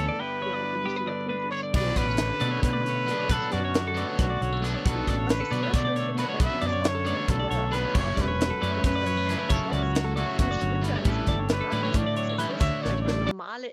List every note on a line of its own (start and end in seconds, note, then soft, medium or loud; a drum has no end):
0.00 0.19 A2 medium
0.00 0.16 E3 medium
0.00 0.20 B3 medium
0.00 0.17 C#4 medium
0.00 0.21 A4 loud
0.09 0.20 D5 medium
0.19 1.72 G2 medium
0.19 1.05 D3 medium
0.19 0.40 B3 medium
0.19 0.61 D4 soft
0.19 1.73 E4 medium
0.19 1.50 B4 loud
0.19 0.42 G5 medium
0.41 0.84 B3 medium
0.41 0.53 C#5 medium
0.53 0.75 D5 medium
0.62 1.29 D4 medium
0.75 0.86 B4 medium
0.86 1.72 B3 medium
0.86 0.96 G4 medium
0.96 1.07 B4 medium
1.06 1.51 D3 medium
1.06 1.29 D5 medium
1.29 1.72 D4 medium
1.29 1.51 B4 medium
1.51 2.19 D3 medium
1.51 1.61 C#5 loud
1.51 1.63 C#5 medium
1.63 1.75 D5 medium
1.74 1.91 B1 medium
1.74 2.03 B2 medium
1.74 2.20 B2 medium
1.74 2.04 F#3 loud
1.74 2.04 B3 medium
1.74 2.04 D4 medium
1.74 3.11 D4 medium
1.74 1.97 B4 loud
1.74 1.98 D5 loud
1.74 kick loud
1.74 crash loud
1.96 2.30 A1 medium
1.96 3.36 C#4 medium
1.96 2.62 B4 loud
1.96 2.08 D5 medium
1.96 kick medium
1.96 closed hi-hat medium
2.08 2.30 C#5 medium
2.17 2.64 D3 medium
2.17 snare loud
2.17 closed hi-hat loud
2.30 2.41 A4 medium
2.40 2.58 B2 loud
2.40 2.70 B2 medium
2.40 2.70 F#3 medium
2.40 2.89 A3 medium
2.40 2.70 B3 medium
2.40 2.70 D4 loud
2.40 2.51 D5 medium
2.40 closed hi-hat medium
2.51 2.73 C#5 medium
2.62 3.13 B2 medium
2.62 3.75 D3 medium
2.62 3.34 B4 loud
2.62 kick loud
2.62 closed hi-hat loud
2.73 2.84 D5 medium
2.84 3.07 C#5 medium
2.84 snare soft
2.84 closed hi-hat medium
2.89 3.36 A3 medium
3.07 3.27 B2 medium
3.07 3.27 F#3 loud
3.07 3.27 B3 loud
3.07 3.28 D4 loud
3.07 3.19 B4 medium
3.07 closed hi-hat medium
3.11 3.33 D4 medium
3.19 3.30 C#5 medium
3.28 3.38 B1 loud
3.28 3.58 B2 loud
3.28 3.58 F#3 medium
3.28 3.58 B3 medium
3.28 3.58 D4 loud
3.28 3.52 B4 loud
3.28 kick loud
3.28 closed hi-hat loud
3.32 3.76 B2 medium
3.32 4.63 D4 medium
3.32 3.54 A4 loud
3.52 4.03 F#2 medium
3.52 4.88 C#4 medium
3.52 4.18 F#4 medium
3.52 3.64 D5 medium
3.52 snare soft
3.52 closed hi-hat medium
3.65 3.86 C#5 medium
3.74 4.18 D3 medium
3.74 snare loud
3.74 closed hi-hat medium
3.87 3.98 A4 medium
3.95 4.25 B2 medium
3.95 4.25 F#3 medium
3.95 4.25 B3 loud
3.95 4.24 D4 medium
3.95 4.09 D5 medium
3.95 closed hi-hat medium
3.99 4.41 A3 medium
4.09 4.30 C#5 medium
4.19 4.36 B1 medium
4.19 5.30 D3 medium
4.19 4.65 F#4 loud
4.19 kick loud
4.19 snare soft
4.19 closed hi-hat medium
4.30 4.41 D5 medium
4.41 4.75 B1 medium
4.41 4.53 F#3 medium
4.41 4.64 C#5 medium
4.41 closed hi-hat medium
4.53 4.85 A3 soft
4.63 4.83 B2 loud
4.63 4.83 F#3 medium
4.63 4.84 B3 loud
4.63 4.86 D4 medium
4.63 4.85 D4 loud
4.63 4.74 B4 medium
4.63 closed hi-hat medium
4.74 4.85 C#5 medium
4.84 5.02 B1 medium
4.84 5.13 B2 medium
4.84 5.30 B2 medium
4.84 5.14 F#3 medium
4.84 5.14 B3 medium
4.84 5.14 D4 loud
4.84 6.19 F#4 medium
4.84 5.31 A4 medium
4.84 5.08 B4 medium
4.84 kick loud
4.84 closed hi-hat medium
5.07 5.41 A1 medium
5.07 6.38 D4 medium
5.07 5.17 D5 medium
5.07 kick medium
5.07 snare soft
5.07 closed hi-hat medium
5.17 5.40 C#5 medium
5.29 5.75 D3 medium
5.29 5.74 B4 loud
5.29 snare loud
5.29 closed hi-hat loud
5.41 5.52 A4 medium
5.51 5.68 B2 loud
5.51 5.81 B2 medium
5.51 5.80 F#3 medium
5.51 5.63 F#3 medium
5.51 5.80 B3 loud
5.51 5.80 D4 medium
5.51 5.62 D5 medium
5.51 closed hi-hat medium
5.63 5.96 A3 soft
5.63 5.84 C#5 medium
5.73 6.24 B2 medium
5.73 6.84 D3 medium
5.73 6.11 D5 medium
5.73 kick loud
5.73 closed hi-hat loud
5.85 5.96 D5 medium
5.96 6.44 A3 medium
5.96 6.18 C#5 medium
5.96 snare soft
5.96 closed hi-hat medium
6.17 6.38 B2 loud
6.17 6.39 F#3 loud
6.17 6.40 B3 loud
6.17 6.40 D4 loud
6.17 6.41 F#4 medium
6.17 6.29 B4 medium
6.17 snare soft
6.17 closed hi-hat medium
6.29 6.41 C#5 medium
6.40 6.49 B1 medium
6.40 6.69 B2 medium
6.40 6.85 B2 medium
6.40 6.69 F#3 loud
6.40 6.69 B3 medium
6.40 6.70 D4 medium
6.40 7.70 D4 medium
6.40 6.61 B4 medium
6.40 kick loud
6.40 closed hi-hat loud
6.44 6.68 E5 loud
6.62 7.12 F#2 medium
6.62 6.72 D5 medium
6.62 closed hi-hat medium
6.66 7.97 C#4 medium
6.66 6.89 D5 loud
6.73 6.95 C#5 medium
6.84 7.28 D3 medium
6.84 7.31 C#5 loud
6.84 snare loud
6.84 closed hi-hat medium
6.95 7.06 A4 medium
7.05 7.35 B2 medium
7.05 7.35 F#3 medium
7.05 7.51 A3 medium
7.05 7.35 B3 medium
7.05 7.35 D4 loud
7.05 7.16 D5 medium
7.05 closed hi-hat medium
7.17 7.39 C#5 medium
7.28 7.45 B1 medium
7.28 7.96 D3 medium
7.28 7.76 A4 loud
7.28 kick loud
7.28 closed hi-hat loud
7.39 7.50 D5 medium
7.51 7.84 B1 loud
7.51 8.61 A3 medium
7.51 7.72 C#5 medium
7.51 snare soft
7.51 closed hi-hat medium
7.71 7.94 B2 medium
7.71 7.93 F#3 loud
7.71 7.95 B3 loud
7.71 7.93 D4 medium
7.71 7.95 D4 loud
7.71 7.84 B4 medium
7.71 7.96 B4 medium
7.71 snare soft
7.71 closed hi-hat medium
7.84 7.93 C#5 medium
7.93 8.12 F#1 medium
7.93 9.47 F#2 medium
7.93 8.24 C#3 medium
7.93 8.24 F#3 medium
7.93 8.24 A3 medium
7.93 8.24 C#4 loud
7.93 8.05 D4 medium
7.93 8.15 C#5 medium
7.93 kick loud
7.93 crash medium
7.98 8.22 C#5 medium
8.05 9.26 E4 medium
8.15 8.51 E1 medium
8.15 9.48 C#4 medium
8.15 8.27 D5 medium
8.15 kick medium
8.15 snare soft
8.15 closed hi-hat medium
8.21 8.85 B4 loud
8.28 8.50 C#5 medium
8.39 8.82 F#3 medium
8.39 snare loud
8.39 closed hi-hat loud
8.50 8.61 A4 medium
8.61 8.79 F#2 loud
8.61 8.91 C#3 medium
8.61 8.91 F#3 medium
8.61 9.05 A3 medium
8.61 8.91 A3 medium
8.61 8.90 C#4 medium
8.61 8.72 D5 medium
8.61 closed hi-hat medium
8.72 8.95 C#5 medium
8.83 9.34 F#2 medium
8.83 9.05 F#3 medium
8.83 9.54 B4 loud
8.83 kick loud
8.83 snare soft
8.83 closed hi-hat loud
8.95 9.06 D5 medium
9.06 9.17 F#3 medium
9.06 9.29 C#5 medium
9.06 closed hi-hat medium
9.17 9.50 A3 soft
9.26 9.48 C#3 loud
9.26 9.49 F#3 medium
9.26 9.49 A3 loud
9.26 9.50 C#4 loud
9.26 9.38 D4 medium
9.26 9.39 B4 medium
9.26 snare soft
9.26 closed hi-hat medium
9.38 9.48 E4 medium
9.38 9.48 C#5 medium
9.48 9.59 F#1 loud
9.48 10.38 F#2 medium
9.48 9.79 C#3 medium
9.48 9.79 F#3 loud
9.48 9.79 A3 medium
9.48 9.79 C#4 medium
9.48 11.09 E4 medium
9.48 9.71 C#5 loud
9.48 kick loud
9.48 closed hi-hat loud
9.52 9.75 A4 medium
9.71 10.22 C#2 medium
9.71 11.02 C#4 medium
9.71 10.16 F#4 medium
9.71 9.83 D5 medium
9.71 closed hi-hat medium
9.83 10.05 C#5 medium
9.93 11.02 F#3 medium
9.93 snare loud
9.93 closed hi-hat loud
10.05 10.16 A4 medium
10.16 10.46 C#3 medium
10.16 10.46 F#3 medium
10.16 11.07 A3 medium
10.16 10.46 A3 medium
10.16 10.46 C#4 loud
10.16 10.37 F#4 medium
10.16 10.26 D5 medium
10.16 closed hi-hat medium
10.26 10.49 C#5 medium
10.39 10.56 F#1 medium
10.39 10.61 E2 medium
10.39 10.86 F#4 loud
10.39 kick loud
10.39 snare soft
10.39 closed hi-hat loud
10.51 10.61 D5 medium
10.61 10.95 G1 loud
10.61 10.83 F#2 medium
10.61 10.84 C#5 medium
10.61 closed hi-hat medium
10.82 11.06 G2 medium
10.82 11.05 C#3 medium
10.82 11.05 F#3 medium
10.82 11.05 A3 medium
10.82 11.05 C#4 loud
10.82 10.96 B4 medium
10.82 closed hi-hat medium
10.96 11.07 C#5 medium
11.05 11.22 A1 medium
11.05 11.50 A2 medium
11.05 11.50 D3 medium
11.05 11.34 E3 medium
11.05 11.34 G3 loud
11.05 11.72 A3 medium
11.05 11.35 C#4 medium
11.05 11.29 D4 medium
11.05 11.34 E4 loud
11.05 11.48 A4 medium
11.05 11.28 B4 medium
11.05 kick loud
11.05 closed hi-hat medium
11.09 12.38 G4 medium
11.27 11.60 G1 medium
11.27 12.61 D4 medium
11.27 11.40 D5 medium
11.27 kick medium
11.27 snare soft
11.27 closed hi-hat medium
11.40 11.61 C#5 medium
11.49 11.94 D3 medium
11.49 11.98 B4 medium
11.49 snare loud
11.49 closed hi-hat medium
11.61 11.72 A4 medium
11.72 11.89 A2 medium
11.72 12.01 E3 medium
11.72 11.84 F#3 medium
11.72 12.02 G3 medium
11.72 12.01 C#4 loud
11.72 12.01 E4 loud
11.72 11.83 D5 medium
11.72 snare soft
11.72 closed hi-hat medium
11.83 12.17 A3 medium
11.83 12.05 C#5 medium
11.94 12.45 A2 medium
11.94 13.04 D3 medium
11.94 12.35 D5 medium
11.94 kick loud
11.94 closed hi-hat medium
12.06 12.16 D5 medium
12.16 12.29 F#3 medium
12.16 12.38 C#5 medium
12.16 closed hi-hat medium
12.29 12.62 A3 medium
12.38 12.59 E3 medium
12.38 12.59 G3 medium
12.38 12.59 C#4 loud
12.38 12.61 E4 loud
12.38 12.59 G4 medium
12.38 12.49 B4 medium
12.38 closed hi-hat medium
12.49 12.59 C#5 medium
12.60 12.69 D2 medium
12.60 13.31 D2 medium
12.60 12.89 D3 medium
12.60 12.89 A3 medium
12.60 12.89 D4 loud
12.60 12.72 D4 medium
12.60 12.90 F#4 medium
12.60 12.83 C#5 medium
12.60 12.84 E5 loud
12.60 kick loud
12.60 closed hi-hat loud
12.72 13.31 E4 medium
12.82 13.31 A1 medium
12.82 13.31 A3 medium
12.82 13.01 C#5 medium
12.82 12.94 D5 medium
12.82 snare medium
12.94 13.16 C#5 medium
13.01 13.31 D5 loud
13.06 13.31 D3 medium
13.06 snare medium
13.16 13.26 A4 medium
13.27 13.31 F#3 medium
13.27 13.31 A3 medium
13.27 13.31 D4 medium
13.27 13.31 F#4 loud
13.27 13.31 D5 medium